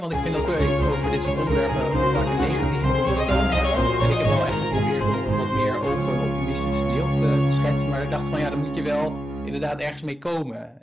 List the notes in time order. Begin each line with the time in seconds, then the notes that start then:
0.12 C#2 C#3 G#4 G#5
0.24 F4
0.35 C#2 C#3 G#4 A#4 A#5
0.44 F4 C5 C6
0.57 C#2 C#3 C#4 F4 G#4 C#5 C#6
0.68 F4
0.79 C#2 C#3 G#4 C5 C6
0.90 F4 A#4 A#5
1.01 C#2 C#3 C#4 F4 G#4 G#5
1.11 F4
1.22 C#2 C#3 G#4 C#5
1.27 C#3 C#5 C#6
1.34 F4 C5 C6
1.45 C#2 C#3 D#4 A#4 A#5
1.49 C#3
1.56 F#4
1.69 C#2 C#3 D#4 G#4 G#5
1.81 F#4 A#4 A#5
1.92 C#2 C#3 A#3 D#4 F#4 C5 C6
2.03 F#4
2.14 C#2 C#3 D#4 A#4 A#5
2.25 F#4 G#4 G#5
2.37 C#2 C#3 A#3 D#4 F#4 F#5
2.48 F#4 G#4 G#5
2.59 C#2 C#3 D#4 A#4 A#5
2.73 F#4
2.82 C2 C3 C5 C6
2.95 G#4
3.04 C2 C3 C5 C#5 C#6
3.17 G#4 D#5 D#6
3.27 C2 C3 G#3 D#4 G#4 C5 F5 F6
3.41 G#4
3.51 C2 C3 C5 D#5 D#6
3.63 G#4 C#5 C#6
3.73 A#1 A#2 A#3 A#4 C5 C6
3.78 C#4 F#4 C5
3.87 F#4
3.97 A#1 A#2 A#4 C#5 C#6
4.02 C#5
4.11 F#4 D#5 D#6
4.24 G#1 G#2 G#4 C#5 C#6
4.36 F4 C5 C6
4.48 G#1 G#2 G#4 A#4 A#5
4.62 F4
4.74 G#1 G#2 C#4 G#4 G#5
4.88 F4
5.00 G#1 G#2 G#4 C5 C6
5.14 F4 A#4 A#5
5.26 G#1 G#2 D#4 G#4 C5 C6
5.42 F#4
5.54 G#1 G#2 G#4
5.70 F#4
5.82 C#2 C#3 F4 C#5 C#6
5.90 F3
5.98 C#4
6.04 G#4
6.11 C#5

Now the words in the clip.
Want ik vind dat we over dit soort onderwerpen vaak een negatieve ondertoon hebben. En ik heb wel echt geprobeerd om een wat meer open, optimistisch beeld te schetsen. Maar ik dacht van, ja, dan moet je wel inderdaad ergens mee komen.